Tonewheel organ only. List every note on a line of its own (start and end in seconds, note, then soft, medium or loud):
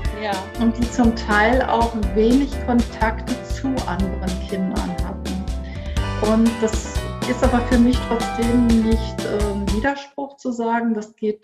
0.06 1.00 F4 medium
0.06 1.01 A4 medium
0.06 1.03 D5 medium
0.81 1.49 F3 soft
0.81 1.49 A3 soft
0.81 1.49 D4 soft
1.04 1.99 F4 medium
1.04 1.99 A4 medium
1.04 1.77 D5 medium
2.03 2.37 F3 soft
2.03 2.37 A3 soft
2.03 2.38 B3 soft
3.02 3.27 F3 soft
3.02 3.27 A3 soft
3.02 3.27 B3 soft
3.99 4.73 E3 soft
3.99 4.73 G3 soft
3.99 4.73 C4 medium
4.99 5.72 E3 soft
4.99 5.72 F#3 soft
4.99 5.72 C4 soft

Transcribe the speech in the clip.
Ja. Und die zum Teil auch wenig Kontakte zu anderen Kindern hatten. Und das ist aber für mich trotzdem nicht äh, ein Widerspruch zu sagen, das geht